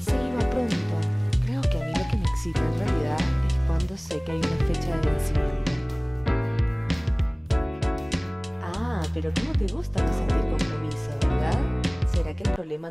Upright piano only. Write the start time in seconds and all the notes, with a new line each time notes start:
0.07 G#3 B3 D4 F#4
0.38 G#3 B3 D4 F#4
1.63 D5
1.81 E5
1.94 G#5
2.25 B5
2.55 B3 C4 E4 G4
2.86 B3 C4 E4 G4
4.11 C5
4.29 B4
4.42 A4
4.60 G4
4.74 F#4
4.92 E4
5.04 A3 D4 F#4 G4
5.34 A3 D4 F#4 G4
6.26 A#3 C#4 E4 G4
7.50 A3 C#4 E4 F#4
7.81 A3 C#4 E4 F#4
9.97 A3 C4 E4 F#4
10.27 G#3 C4 E4 F#4
10.34 A3
11.21 A3 C4 D#4 F4
11.30 F#4
12.44 G3 B3 D4 F#4